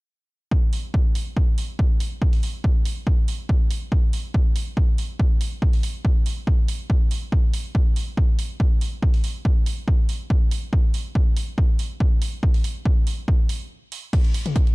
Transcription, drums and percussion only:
0.51 kick loud
0.73 open hi-hat loud
0.94 kick loud
1.15 open hi-hat loud
1.37 kick loud
1.58 open hi-hat loud
1.79 kick loud
2.00 open hi-hat loud
2.22 kick loud
2.33 open hi-hat medium
2.43 open hi-hat loud
2.64 kick loud
2.85 open hi-hat loud
3.07 kick loud
3.28 open hi-hat loud
3.49 kick loud
3.71 open hi-hat loud
3.92 kick loud
4.13 open hi-hat loud
4.34 kick loud
4.56 open hi-hat loud
4.77 kick loud
4.98 open hi-hat loud
5.20 kick loud
5.41 open hi-hat loud
5.62 kick loud
5.73 open hi-hat medium
5.83 open hi-hat loud
6.05 kick loud
6.26 open hi-hat loud
6.47 kick loud
6.68 open hi-hat loud
6.90 kick loud
7.11 open hi-hat loud
7.32 kick loud
7.54 open hi-hat loud
7.75 kick loud
7.96 open hi-hat loud
8.17 kick loud
8.39 open hi-hat loud
8.60 kick loud
8.81 open hi-hat loud
9.02 kick loud
9.14 open hi-hat medium
9.24 open hi-hat loud
9.45 kick loud
9.66 open hi-hat medium
9.88 kick loud
10.09 open hi-hat loud
10.30 kick loud
10.51 open hi-hat loud
10.73 kick loud
10.94 open hi-hat loud
11.15 kick loud
11.37 open hi-hat loud
11.58 kick loud
11.79 open hi-hat loud
12.00 kick loud
12.22 open hi-hat loud
12.43 kick loud
12.54 open hi-hat medium
12.64 open hi-hat loud
12.85 kick loud
13.07 open hi-hat loud
13.28 kick loud
13.49 open hi-hat loud
13.92 open hi-hat loud
14.13 kick loud
14.13 closed hi-hat medium
14.13 crash medium
14.24 closed hi-hat medium
14.34 open hi-hat loud
14.46 closed hi-hat medium
14.46 mid tom medium
14.56 kick loud
14.56 closed hi-hat medium
14.67 closed hi-hat medium

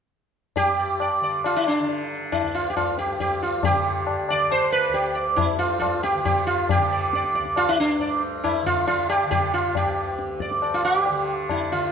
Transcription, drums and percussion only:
0.56 tabla tin loud
0.56 tabla ge medium
1.00 tabla na medium
1.44 tabla na medium
1.67 tabla na medium
1.89 tabla tin medium
2.32 tabla na medium
2.32 tabla ge medium
2.77 tabla na medium
2.77 tabla ge medium
2.98 tabla te medium
3.20 tabla tin medium
3.20 tabla ge medium
3.63 tabla tin medium
3.63 tabla ge medium
4.07 tabla na medium
4.29 tabla na medium
4.51 tabla na medium
4.94 tabla tin medium
5.38 tabla na medium
5.38 tabla ge medium
5.82 tabla na medium
5.82 tabla ge medium
6.04 tabla te medium
6.26 tabla tin medium
6.26 tabla ge medium
6.69 tabla tin medium
6.69 tabla ge medium
7.13 tabla te medium
7.24 tabla te soft
7.35 tabla ke medium
7.45 tabla te medium
7.56 tabla na medium
8.00 tabla tin medium
8.44 tabla na medium
8.44 tabla ge medium
8.67 tabla ge soft
8.87 tabla tin medium
8.87 tabla ge medium
9.10 tabla na medium
9.32 tabla tin medium
9.32 tabla ge medium
9.75 tabla tin loud
9.75 tabla ge medium
10.19 tabla te medium
10.30 tabla te soft
10.40 tabla ke medium
10.51 tabla te medium
10.62 tabla na medium
11.06 tabla tin medium
11.49 tabla na medium
11.49 tabla ge medium

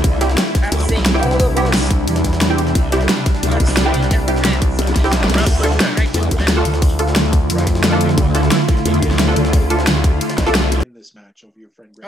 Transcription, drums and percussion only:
0.04 kick loud
0.04 closed hi-hat medium
0.04 ride medium
0.21 snare medium
0.21 closed hi-hat medium
0.21 ride medium
0.30 snare soft
0.38 snare loud
0.38 closed hi-hat medium
0.38 ride medium
0.55 kick loud
0.55 snare soft
0.55 closed hi-hat medium
0.55 ride medium
0.63 snare soft
0.72 closed hi-hat medium
0.72 ride medium
0.80 closed hi-hat soft
0.89 kick medium
0.89 closed hi-hat medium
0.89 ride medium
0.97 snare soft
1.06 snare loud
1.06 closed hi-hat medium
1.06 ride medium
1.23 closed hi-hat medium
1.23 ride medium
1.31 snare medium
1.40 kick loud
1.40 closed hi-hat medium
1.40 open hi-hat medium
1.57 closed hi-hat medium
1.57 ride medium
1.65 snare soft
1.74 snare loud
1.74 closed hi-hat medium
1.74 ride medium
1.91 kick loud
1.91 closed hi-hat medium
1.91 ride medium
2.08 closed hi-hat medium
2.08 ride medium
2.16 snare medium
2.16 closed hi-hat soft
2.24 kick medium
2.24 snare soft
2.24 closed hi-hat medium
2.24 ride medium
2.33 snare medium
2.41 snare loud
2.41 closed hi-hat medium
2.41 ride medium
2.58 closed hi-hat medium
2.58 ride medium
2.67 snare soft
2.75 kick loud
2.75 closed hi-hat medium
2.75 ride medium
2.92 snare medium
2.92 closed hi-hat medium
2.92 ride medium
3.01 snare soft
3.09 snare loud
3.09 closed hi-hat medium
3.09 ride medium
3.26 kick loud
3.26 snare soft
3.26 closed hi-hat medium
3.26 ride medium
3.35 snare soft
3.43 closed hi-hat loud
3.43 ride medium
3.52 closed hi-hat soft
3.60 kick medium
3.60 closed hi-hat medium
3.60 ride medium
3.68 snare soft
3.68 snare medium
3.77 snare loud
3.77 closed hi-hat medium
3.77 ride medium
3.94 closed hi-hat medium
3.94 ride medium
4.03 snare medium
4.11 kick loud
4.11 closed hi-hat medium
4.11 open hi-hat medium
4.28 closed hi-hat medium
4.28 ride medium
4.36 snare soft
4.45 snare loud
4.45 closed hi-hat loud
4.45 ride medium
4.53 closed hi-hat soft
4.62 kick loud
4.62 closed hi-hat medium
4.62 ride medium
4.79 closed hi-hat loud
4.79 ride medium
4.87 snare medium
4.87 closed hi-hat soft
4.96 kick medium
4.96 snare soft
4.96 closed hi-hat medium
4.96 ride medium
5.04 snare medium
5.13 snare medium
5.13 snare loud
5.13 closed hi-hat medium
5.13 ride medium
5.24 snare medium
5.30 snare soft
5.30 closed hi-hat medium
5.30 ride medium
5.35 snare loud
5.38 snare loud
5.38 ride medium
5.47 kick loud
5.47 closed hi-hat medium
5.47 ride medium
5.47 crash medium
5.63 snare medium
5.63 closed hi-hat medium
5.63 ride medium
5.72 snare soft
5.80 snare loud
5.80 closed hi-hat loud
5.80 ride medium
5.97 kick loud
5.97 snare soft
5.97 closed hi-hat medium
5.97 ride medium
6.06 snare soft
6.14 closed hi-hat loud
6.14 ride medium
6.23 closed hi-hat soft
6.31 kick medium
6.31 closed hi-hat medium
6.31 ride medium
6.40 snare soft
6.40 snare medium
6.48 snare loud
6.48 closed hi-hat loud
6.48 ride medium
6.65 closed hi-hat medium
6.65 ride medium
6.74 snare medium
6.82 kick loud
6.82 closed hi-hat medium
6.82 open hi-hat medium
6.99 closed hi-hat medium
6.99 ride medium
7.08 snare soft
7.16 snare loud
7.16 closed hi-hat medium
7.16 ride medium
7.33 kick loud
7.33 closed hi-hat medium
7.33 ride medium
7.50 closed hi-hat loud
7.50 ride medium
7.58 snare soft
7.58 closed hi-hat soft
7.67 kick medium
7.67 snare soft
7.67 closed hi-hat medium
7.67 ride medium
7.75 snare medium
7.84 snare loud
7.84 closed hi-hat loud
7.84 ride medium
8.01 closed hi-hat medium
8.01 ride medium
8.09 snare soft
8.18 kick loud
8.18 closed hi-hat medium
8.18 ride medium
8.35 snare medium
8.35 closed hi-hat medium
8.35 ride medium
8.43 snare soft
8.52 snare loud
8.52 closed hi-hat loud
8.52 ride medium
8.69 kick loud
8.69 snare soft
8.69 closed hi-hat medium
8.69 ride medium
8.77 snare soft
8.86 closed hi-hat loud
8.86 ride medium
8.94 closed hi-hat soft
9.02 kick medium
9.02 closed hi-hat medium
9.02 ride medium
9.11 snare soft
9.19 snare loud
9.19 closed hi-hat medium
9.19 ride medium
9.36 closed hi-hat medium
9.36 ride medium
9.45 snare medium
9.53 kick loud
9.53 closed hi-hat medium
9.53 open hi-hat medium
9.70 closed hi-hat medium
9.70 ride medium
9.79 snare soft
9.87 snare loud
9.87 closed hi-hat medium
9.87 ride medium
10.04 kick loud
10.04 closed hi-hat medium
10.04 ride medium
10.21 closed hi-hat medium
10.21 ride medium
10.30 snare medium
10.30 closed hi-hat soft
10.38 kick medium
10.38 snare soft
10.38 closed hi-hat medium
10.38 ride medium
10.47 snare medium
10.55 snare loud
10.55 closed hi-hat medium
10.55 ride medium
10.72 closed hi-hat medium
10.72 ride medium

